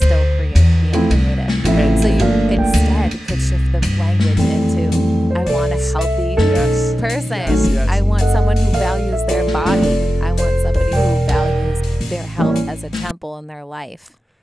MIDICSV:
0, 0, Header, 1, 5, 480
1, 0, Start_track
1, 0, Key_signature, -1, "major"
1, 0, Tempo, 545455
1, 11, Time_signature, 4, 2, 24, 8
1, 11536, End_track
2, 0, Start_track
2, 0, Title_t, "Grand piano"
2, 0, Program_c, 0, 0
2, 0, Note_on_c, 0, 72, 87
2, 320, Note_off_c, 0, 72, 0
2, 816, Note_on_c, 0, 53, 70
2, 825, Note_on_c, 0, 57, 70
2, 830, Note_on_c, 0, 60, 73
2, 832, Note_on_c, 0, 64, 82
2, 954, Note_off_c, 0, 53, 0
2, 959, Note_off_c, 0, 57, 0
2, 961, Note_off_c, 0, 60, 0
2, 962, Note_off_c, 0, 64, 0
2, 1449, Note_on_c, 0, 53, 69
2, 1452, Note_on_c, 0, 57, 54
2, 1454, Note_on_c, 0, 60, 62
2, 1462, Note_on_c, 0, 64, 70
2, 1478, Note_on_c, 0, 76, 81
2, 1912, Note_off_c, 0, 76, 0
2, 1916, Note_off_c, 0, 53, 0
2, 1918, Note_off_c, 0, 57, 0
2, 1929, Note_on_c, 0, 53, 59
2, 1931, Note_on_c, 0, 57, 54
2, 1932, Note_off_c, 0, 60, 0
2, 1936, Note_off_c, 0, 64, 0
2, 1939, Note_on_c, 0, 58, 62
2, 1942, Note_on_c, 0, 62, 69
2, 1947, Note_on_c, 0, 77, 70
2, 2257, Note_off_c, 0, 77, 0
2, 2275, Note_on_c, 0, 79, 82
2, 2672, Note_off_c, 0, 53, 0
2, 2673, Note_off_c, 0, 57, 0
2, 2677, Note_off_c, 0, 58, 0
2, 2678, Note_off_c, 0, 62, 0
2, 2713, Note_off_c, 0, 79, 0
2, 3845, Note_on_c, 0, 52, 54
2, 3852, Note_on_c, 0, 55, 46
2, 3857, Note_on_c, 0, 57, 50
2, 3860, Note_on_c, 0, 60, 59
2, 4309, Note_off_c, 0, 52, 0
2, 4315, Note_off_c, 0, 55, 0
2, 4318, Note_off_c, 0, 57, 0
2, 4319, Note_off_c, 0, 60, 0
2, 4322, Note_on_c, 0, 52, 46
2, 4330, Note_on_c, 0, 55, 41
2, 4333, Note_on_c, 0, 57, 46
2, 4339, Note_on_c, 0, 60, 53
2, 4621, Note_off_c, 0, 52, 0
2, 4624, Note_off_c, 0, 55, 0
2, 4626, Note_off_c, 0, 57, 0
2, 4629, Note_off_c, 0, 60, 0
2, 4669, Note_on_c, 0, 72, 64
2, 4808, Note_on_c, 0, 74, 80
2, 4819, Note_off_c, 0, 72, 0
2, 4833, Note_on_c, 0, 69, 54
2, 5254, Note_off_c, 0, 74, 0
2, 5270, Note_on_c, 0, 76, 83
2, 5583, Note_off_c, 0, 76, 0
2, 5593, Note_off_c, 0, 69, 0
2, 5606, Note_on_c, 0, 69, 92
2, 5637, Note_on_c, 0, 63, 59
2, 5638, Note_on_c, 0, 61, 50
2, 6057, Note_off_c, 0, 69, 0
2, 6551, Note_off_c, 0, 63, 0
2, 6552, Note_off_c, 0, 61, 0
2, 6576, Note_on_c, 0, 51, 61
2, 6581, Note_on_c, 0, 54, 57
2, 6585, Note_on_c, 0, 57, 60
2, 6588, Note_on_c, 0, 61, 73
2, 6713, Note_off_c, 0, 51, 0
2, 6715, Note_off_c, 0, 54, 0
2, 6717, Note_off_c, 0, 57, 0
2, 6719, Note_off_c, 0, 61, 0
2, 7224, Note_on_c, 0, 78, 73
2, 7225, Note_on_c, 0, 75, 52
2, 7229, Note_on_c, 0, 69, 56
2, 7664, Note_off_c, 0, 75, 0
2, 7666, Note_off_c, 0, 69, 0
2, 7693, Note_on_c, 0, 77, 82
2, 7703, Note_on_c, 0, 74, 48
2, 7706, Note_on_c, 0, 69, 49
2, 7711, Note_off_c, 0, 78, 0
2, 8029, Note_off_c, 0, 77, 0
2, 8029, Note_on_c, 0, 76, 68
2, 8157, Note_off_c, 0, 74, 0
2, 8165, Note_off_c, 0, 76, 0
2, 8170, Note_on_c, 0, 74, 81
2, 8171, Note_off_c, 0, 69, 0
2, 8183, Note_on_c, 0, 65, 59
2, 8184, Note_on_c, 0, 69, 58
2, 8493, Note_on_c, 0, 53, 68
2, 8503, Note_on_c, 0, 57, 68
2, 8505, Note_on_c, 0, 60, 58
2, 8510, Note_on_c, 0, 62, 72
2, 8616, Note_off_c, 0, 74, 0
2, 8632, Note_off_c, 0, 53, 0
2, 8637, Note_off_c, 0, 57, 0
2, 8638, Note_off_c, 0, 60, 0
2, 8641, Note_off_c, 0, 62, 0
2, 8646, Note_on_c, 0, 74, 73
2, 8650, Note_off_c, 0, 65, 0
2, 8656, Note_off_c, 0, 69, 0
2, 8663, Note_on_c, 0, 65, 49
2, 8669, Note_on_c, 0, 69, 56
2, 9139, Note_on_c, 0, 72, 75
2, 9143, Note_off_c, 0, 74, 0
2, 9440, Note_off_c, 0, 72, 0
2, 9466, Note_on_c, 0, 72, 79
2, 9582, Note_off_c, 0, 65, 0
2, 9585, Note_off_c, 0, 69, 0
2, 9604, Note_off_c, 0, 72, 0
2, 9617, Note_on_c, 0, 79, 76
2, 9633, Note_on_c, 0, 74, 65
2, 9641, Note_on_c, 0, 70, 59
2, 9919, Note_off_c, 0, 79, 0
2, 9949, Note_on_c, 0, 79, 73
2, 9955, Note_off_c, 0, 74, 0
2, 9959, Note_off_c, 0, 70, 0
2, 9968, Note_on_c, 0, 74, 51
2, 9973, Note_on_c, 0, 70, 61
2, 10392, Note_off_c, 0, 79, 0
2, 10552, Note_off_c, 0, 74, 0
2, 10554, Note_off_c, 0, 70, 0
2, 10896, Note_on_c, 0, 52, 68
2, 10903, Note_on_c, 0, 55, 64
2, 10906, Note_on_c, 0, 58, 53
2, 10910, Note_on_c, 0, 61, 71
2, 11036, Note_off_c, 0, 52, 0
2, 11039, Note_off_c, 0, 55, 0
2, 11041, Note_off_c, 0, 58, 0
2, 11043, Note_off_c, 0, 61, 0
2, 11536, End_track
3, 0, Start_track
3, 0, Title_t, "Upright bass"
3, 0, Program_c, 1, 32
3, 6, Note_on_c, 1, 38, 82
3, 474, Note_off_c, 1, 38, 0
3, 484, Note_on_c, 1, 40, 99
3, 953, Note_off_c, 1, 40, 0
3, 967, Note_on_c, 1, 36, 88
3, 1435, Note_off_c, 1, 36, 0
3, 1443, Note_on_c, 1, 33, 103
3, 1912, Note_off_c, 1, 33, 0
3, 1921, Note_on_c, 1, 31, 88
3, 2391, Note_off_c, 1, 31, 0
3, 2407, Note_on_c, 1, 38, 102
3, 2713, Note_off_c, 1, 38, 0
3, 2891, Note_on_c, 1, 36, 86
3, 3356, Note_off_c, 1, 36, 0
3, 3363, Note_on_c, 1, 43, 94
3, 3831, Note_off_c, 1, 43, 0
3, 3843, Note_on_c, 1, 41, 73
3, 4770, Note_off_c, 1, 41, 0
3, 4808, Note_on_c, 1, 36, 72
3, 5581, Note_off_c, 1, 36, 0
3, 5614, Note_on_c, 1, 42, 71
3, 5756, Note_off_c, 1, 42, 0
3, 5771, Note_on_c, 1, 35, 75
3, 6543, Note_off_c, 1, 35, 0
3, 6570, Note_on_c, 1, 33, 60
3, 6714, Note_off_c, 1, 33, 0
3, 6725, Note_on_c, 1, 30, 86
3, 7651, Note_off_c, 1, 30, 0
3, 7680, Note_on_c, 1, 34, 79
3, 8458, Note_off_c, 1, 34, 0
3, 8497, Note_on_c, 1, 33, 64
3, 8638, Note_off_c, 1, 33, 0
3, 8642, Note_on_c, 1, 29, 86
3, 9571, Note_off_c, 1, 29, 0
3, 9603, Note_on_c, 1, 28, 79
3, 10533, Note_off_c, 1, 28, 0
3, 10564, Note_on_c, 1, 33, 69
3, 11496, Note_off_c, 1, 33, 0
3, 11536, End_track
4, 0, Start_track
4, 0, Title_t, "Muted upright bass strokes"
4, 2743, Note_on_c, 9, 29, 36
4, 2831, Note_off_c, 9, 29, 0
4, 11536, End_track
5, 0, Start_track
5, 0, Title_t, "Drums"
5, 13, Note_on_c, 9, 51, 62
5, 101, Note_off_c, 9, 51, 0
5, 490, Note_on_c, 9, 44, 59
5, 490, Note_on_c, 9, 51, 66
5, 578, Note_off_c, 9, 44, 0
5, 578, Note_off_c, 9, 51, 0
5, 822, Note_on_c, 9, 51, 46
5, 910, Note_off_c, 9, 51, 0
5, 975, Note_on_c, 9, 51, 61
5, 1063, Note_off_c, 9, 51, 0
5, 1305, Note_on_c, 9, 38, 65
5, 1393, Note_off_c, 9, 38, 0
5, 1454, Note_on_c, 9, 44, 54
5, 1454, Note_on_c, 9, 51, 69
5, 1542, Note_off_c, 9, 44, 0
5, 1542, Note_off_c, 9, 51, 0
5, 1777, Note_on_c, 9, 51, 45
5, 1865, Note_off_c, 9, 51, 0
5, 1932, Note_on_c, 9, 51, 62
5, 2020, Note_off_c, 9, 51, 0
5, 2259, Note_on_c, 9, 36, 38
5, 2347, Note_off_c, 9, 36, 0
5, 2408, Note_on_c, 9, 44, 59
5, 2408, Note_on_c, 9, 51, 76
5, 2496, Note_off_c, 9, 44, 0
5, 2496, Note_off_c, 9, 51, 0
5, 2738, Note_on_c, 9, 51, 44
5, 2826, Note_off_c, 9, 51, 0
5, 2888, Note_on_c, 9, 51, 60
5, 2976, Note_off_c, 9, 51, 0
5, 3368, Note_on_c, 9, 44, 52
5, 3368, Note_on_c, 9, 51, 64
5, 3456, Note_off_c, 9, 44, 0
5, 3456, Note_off_c, 9, 51, 0
5, 3693, Note_on_c, 9, 38, 59
5, 3781, Note_off_c, 9, 38, 0
5, 3845, Note_on_c, 9, 46, 41
5, 3933, Note_off_c, 9, 46, 0
5, 4329, Note_on_c, 9, 42, 47
5, 4417, Note_off_c, 9, 42, 0
5, 4809, Note_on_c, 9, 46, 36
5, 4897, Note_off_c, 9, 46, 0
5, 5289, Note_on_c, 9, 42, 45
5, 5377, Note_off_c, 9, 42, 0
5, 5615, Note_on_c, 9, 38, 48
5, 5703, Note_off_c, 9, 38, 0
5, 5767, Note_on_c, 9, 46, 45
5, 5855, Note_off_c, 9, 46, 0
5, 6244, Note_on_c, 9, 42, 52
5, 6332, Note_off_c, 9, 42, 0
5, 6572, Note_on_c, 9, 46, 36
5, 6660, Note_off_c, 9, 46, 0
5, 6725, Note_on_c, 9, 46, 41
5, 6813, Note_off_c, 9, 46, 0
5, 7203, Note_on_c, 9, 42, 47
5, 7291, Note_off_c, 9, 42, 0
5, 7535, Note_on_c, 9, 46, 36
5, 7623, Note_off_c, 9, 46, 0
5, 7687, Note_on_c, 9, 46, 46
5, 7775, Note_off_c, 9, 46, 0
5, 8173, Note_on_c, 9, 42, 52
5, 8261, Note_off_c, 9, 42, 0
5, 8336, Note_on_c, 9, 38, 30
5, 8424, Note_off_c, 9, 38, 0
5, 8494, Note_on_c, 9, 38, 36
5, 8504, Note_on_c, 9, 46, 36
5, 8582, Note_off_c, 9, 38, 0
5, 8592, Note_off_c, 9, 46, 0
5, 8653, Note_on_c, 9, 46, 40
5, 8741, Note_off_c, 9, 46, 0
5, 9130, Note_on_c, 9, 42, 44
5, 9218, Note_off_c, 9, 42, 0
5, 9455, Note_on_c, 9, 46, 34
5, 9457, Note_on_c, 9, 36, 48
5, 9543, Note_off_c, 9, 46, 0
5, 9545, Note_off_c, 9, 36, 0
5, 9608, Note_on_c, 9, 46, 43
5, 9696, Note_off_c, 9, 46, 0
5, 9934, Note_on_c, 9, 51, 61
5, 9937, Note_on_c, 9, 36, 73
5, 10022, Note_off_c, 9, 51, 0
5, 10025, Note_off_c, 9, 36, 0
5, 10415, Note_on_c, 9, 46, 30
5, 10503, Note_off_c, 9, 46, 0
5, 10567, Note_on_c, 9, 46, 39
5, 10655, Note_off_c, 9, 46, 0
5, 11050, Note_on_c, 9, 42, 42
5, 11138, Note_off_c, 9, 42, 0
5, 11377, Note_on_c, 9, 46, 32
5, 11379, Note_on_c, 9, 38, 38
5, 11465, Note_off_c, 9, 46, 0
5, 11467, Note_off_c, 9, 38, 0
5, 11536, End_track
0, 0, End_of_file